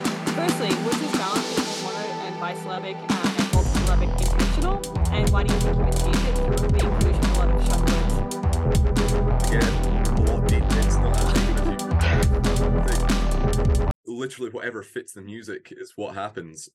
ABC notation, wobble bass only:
X:1
M:4/4
L:1/16
Q:"Swing 16ths" 1/4=138
K:Em
V:1 name="Wobble bass" clef=bass
z16 | z16 | E,,, z12 z2 E,,,- | E,,,4- E,,, z6 E,,,4 z |
E,,, z12 z2 E,,,- | E,,,4- E,,, z2 F,,,2 z4 E,,,3 | E,,, z12 z2 E,,,- | E,,,4- E,,, z6 E,,,4 z |]